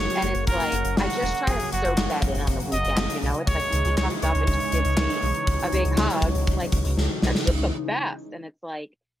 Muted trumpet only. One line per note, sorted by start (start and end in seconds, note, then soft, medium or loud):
0.00 0.44 C#5 loud
0.47 0.99 A#4 loud
0.97 1.49 F#4 medium
1.47 1.72 G#4 loud
1.72 2.19 F#4 medium
2.72 3.19 D#5 loud
3.48 3.94 C#5 loud
3.97 4.09 C#5 loud
4.22 6.93 C#5 loud